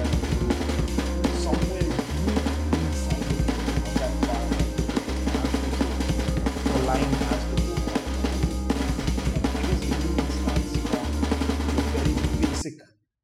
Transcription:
0.00 0.58 D2 medium
0.00 3.07 D4 medium
0.00 9.03 D#4 medium
0.00 3.07 F4 medium
0.04 snare soft
0.04 open hi-hat medium
0.13 9.03 C5 loud
0.13 kick loud
0.13 open hi-hat medium
0.23 snare soft
0.31 kick medium
0.31 open hi-hat medium
0.41 kick loud
0.50 snare loud
0.50 open hi-hat loud
0.60 0.86 D2 medium
0.60 snare medium
0.69 snare soft
0.69 open hi-hat medium
0.79 kick medium
0.87 1.23 C2 medium
0.87 open hi-hat loud
0.98 snare medium
1.06 open hi-hat medium
1.24 1.70 C2 medium
1.24 snare loud
1.24 open hi-hat medium
1.34 snare soft
1.43 open hi-hat medium
1.53 snare medium
1.62 kick loud
1.62 open hi-hat medium
1.81 kick loud
1.81 open hi-hat medium
1.90 snare soft
1.99 snare loud
1.99 open hi-hat medium
2.08 2.57 D2 medium
2.08 snare medium
2.17 open hi-hat medium
2.27 snare soft
2.36 snare loud
2.36 open hi-hat medium
2.46 snare loud
2.46 open hi-hat medium
2.55 2.94 D#2 medium
2.73 snare loud
2.73 open hi-hat medium
2.83 snare soft
2.92 3.09 C2 medium
2.92 open hi-hat medium
3.10 4.68 A#1 loud
3.10 9.03 C#4 medium
3.10 9.03 G#4 medium
3.10 kick loud
3.10 open hi-hat medium
3.21 snare soft
3.30 kick medium
3.30 open hi-hat medium
3.39 kick medium
3.48 snare loud
3.48 open hi-hat medium
3.58 snare medium
3.66 snare medium
3.66 open hi-hat medium
3.76 kick loud
3.85 open hi-hat medium
3.96 snare medium
4.04 open hi-hat medium
4.23 snare loud
4.23 open hi-hat medium
4.33 snare medium
4.42 open hi-hat medium
4.51 snare medium
4.59 kick loud
4.59 open hi-hat loud
4.78 kick loud
4.78 open hi-hat medium
4.88 snare soft
4.96 snare loud
4.96 open hi-hat medium
5.07 6.55 C2 medium
5.07 snare medium
5.16 open hi-hat medium
5.27 snare soft
5.34 snare loud
5.34 open hi-hat medium
5.44 snare loud
5.44 open hi-hat medium
5.53 snare loud
5.53 open hi-hat medium
5.62 snare medium
5.71 snare soft
5.71 open hi-hat medium
5.81 snare loud
5.81 open hi-hat medium
5.90 snare soft
6.00 snare soft
6.00 open hi-hat medium
6.09 kick loud
6.09 open hi-hat loud
6.18 snare soft
6.28 kick loud
6.28 open hi-hat medium
6.37 kick loud
6.46 snare loud
6.46 open hi-hat medium
6.56 6.82 C2 medium
6.56 snare medium
6.65 snare medium
6.65 open hi-hat medium
6.70 snare loud
6.70 open hi-hat medium
6.75 snare loud
6.75 open hi-hat medium
6.84 7.19 A#1 medium
6.84 open hi-hat loud
6.94 snare medium
7.02 snare loud
7.02 open hi-hat medium
7.12 snare loud
7.12 open hi-hat medium
7.21 7.66 A#1 medium
7.21 snare loud
7.21 open hi-hat medium
7.31 snare loud
7.31 open hi-hat medium
7.57 kick loud
7.57 open hi-hat medium
7.77 kick medium
7.77 open hi-hat medium
7.87 snare soft
7.95 snare loud
7.95 open hi-hat medium
8.05 8.90 C2 medium
8.05 snare medium
8.14 open hi-hat medium
8.24 snare medium
8.32 open hi-hat medium
8.43 kick loud
8.51 open hi-hat medium
8.70 snare medium
8.70 open hi-hat medium
8.75 snare medium
8.75 open hi-hat medium
8.79 snare loud
8.79 open hi-hat medium
8.88 8.98 A#1 medium
8.88 kick medium
8.88 open hi-hat medium
8.98 9.06 F1 medium
8.98 snare soft
9.07 10.65 C2 loud
9.07 12.62 D4 medium
9.07 12.62 D#4 medium
9.07 12.02 F4 medium
9.07 12.62 A#4 loud
9.07 kick loud
9.07 open hi-hat medium
9.17 snare soft
9.25 kick medium
9.25 open hi-hat medium
9.36 kick loud
9.44 snare loud
9.44 open hi-hat medium
9.54 snare medium
9.63 snare soft
9.63 open hi-hat medium
9.72 kick medium
9.82 open hi-hat medium
9.91 snare medium
10.01 open hi-hat medium
10.18 snare loud
10.18 open hi-hat medium
10.29 snare soft
10.37 open hi-hat medium
10.47 snare medium
10.56 kick loud
10.56 open hi-hat loud
10.74 kick loud
10.74 open hi-hat medium
10.85 snare soft
10.93 snare loud
10.93 open hi-hat medium
11.03 12.51 D2 medium
11.03 snare medium
11.13 open hi-hat medium
11.23 snare medium
11.31 snare loud
11.31 open hi-hat medium
11.41 snare loud
11.41 open hi-hat medium
11.49 snare loud
11.49 open hi-hat medium
11.59 snare soft
11.68 snare soft
11.68 open hi-hat medium
11.78 snare loud
11.78 open hi-hat medium
11.87 snare medium
11.96 snare soft
11.96 open hi-hat medium
12.05 12.62 G4 medium
12.05 kick loud
12.05 open hi-hat medium
12.16 snare soft
12.24 kick medium
12.24 open hi-hat medium
12.33 kick loud
12.43 snare loud
12.43 open hi-hat loud
12.53 12.62 D2 medium
12.53 snare medium

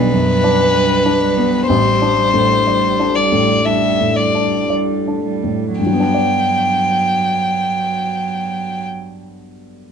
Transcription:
0.00 1.71 B1 soft
0.00 0.26 G3 soft
0.00 1.37 B3 soft
0.00 0.44 D4 soft
0.00 0.75 B4 soft
0.00 1.66 B4 medium
0.13 0.62 F#2 soft
0.27 0.73 G3 soft
0.44 0.93 D4 soft
0.73 1.19 G3 soft
0.73 1.24 B4 soft
1.05 1.55 D4 soft
1.21 1.67 G3 soft
1.37 1.68 B3 soft
1.67 3.61 A1 soft
1.67 2.15 G3 soft
1.67 3.17 C5 medium
2.02 2.53 D4 soft
2.17 2.64 G3 soft
2.34 2.85 A2 soft
2.67 3.14 G3 soft
2.67 3.19 D5 soft
3.00 3.52 D4 soft
3.15 3.64 G3 soft
3.15 3.66 D5 medium
3.32 3.85 A2 soft
3.65 4.15 G3 soft
3.65 4.20 D4 soft
3.65 4.18 E5 medium
4.00 4.55 A2 soft
4.16 4.68 G3 soft
4.16 4.69 D5 soft
4.35 4.91 D4 soft
4.70 5.23 G3 soft
4.70 5.28 D5 soft
5.08 5.65 D4 soft
5.24 5.78 G3 soft
5.44 5.79 A2 soft
5.78 8.85 G2 soft
5.78 8.84 F#3 soft
5.78 8.86 G5 soft
5.86 8.91 F#3 soft
5.93 8.98 B3 soft
6.00 9.05 D4 soft
6.14 9.20 D5 soft

